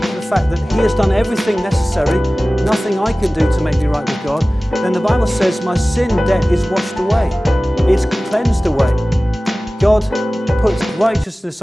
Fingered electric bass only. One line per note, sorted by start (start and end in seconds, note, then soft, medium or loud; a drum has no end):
0.37 0.63 D2 medium
0.71 1.23 G1 loud
1.58 muted fingered electric bass stroke soft
1.72 1.98 F1 medium
2.06 2.32 C2 loud
2.39 2.65 B1 loud
3.07 3.33 E1 medium
3.40 3.93 A1 loud
4.28 muted fingered electric bass stroke soft
4.42 4.68 G1 medium
5.09 5.35 A1 loud
5.76 6.02 D2 medium
6.10 6.62 G1 loud
6.97 muted fingered electric bass stroke soft
7.11 7.37 F1 medium
7.45 7.71 C2 loud
7.79 8.05 B1 loud
8.46 8.72 E1 medium
8.80 9.32 A1 loud
9.67 muted fingered electric bass stroke soft
9.81 10.07 G1 medium
10.49 10.75 A1 loud
11.15 11.24 D2 medium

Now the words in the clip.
the fact that He has done everything necessary, nothing I can do to make me right with God, then the Bible says my sin debt is washed away. It's cleansed away. God puts righteousness